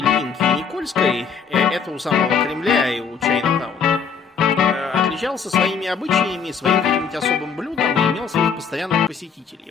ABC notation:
X:1
M:12/8
L:1/8
Q:3/8=106
K:D
V:1 name="Clean electric guitar"
[A,DF] z [F,A,DF] z2 [F,A,DF] z2 [F,A,DF] z2 [F,A,DF] | [B,DG] z [B,DG] z2 [B,DG] [E,C] z [E,CA] z2 [E,A,CA] | [F,A,DF] z [F,A,F] z2 [F,A,DF] z2 [F,A,DF] z2 [F,A,DF] | [B,DG] z [B,G] z2 [B,DG] [E,A,CA] z [E,A,A] z2 [E,A,CA] |]